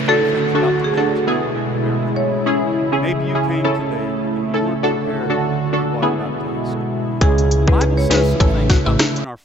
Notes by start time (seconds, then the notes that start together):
Already playing: A3, downlifter
0.08 D3 D4 F#4 A4
0.55 D4 F#4 A4
0.84 G#4
0.97 D4 F#4 A4
1.27 B2 G#3 B3 E4 G#4
2.16 C#5
2.46 C#3 C#4 E4 G#4
2.92 C#4 E4 G#4
3.35 C#4 E4 G#4
3.64 A3 C#4 E4 A4
4.54 C#4 E4 A4
4.83 D3 D4 F#4 A4
5.30 D4 F#4 A4
5.73 D4 F#4 A4
6.02 B2 G#3 B3 E4 G#4
7.21 C#2 C#3 C#4 E4 G#4, kick, closed hi-hat
7.38 closed hi-hat
7.51 closed hi-hat
7.67 C#4 E4 G#4 B4, kick
7.81 cross-stick, closed hi-hat
7.97 C#5
8.10 C#2 C#4 E4 G#4 B4, snare, closed hi-hat
8.40 A1 A3 C#4 E4 A4, kick, closed hi-hat
8.70 F#4, kick, snare, closed hi-hat
8.86 A1 E4
8.99 cross-stick, snare, closed hi-hat
9.16 closed hi-hat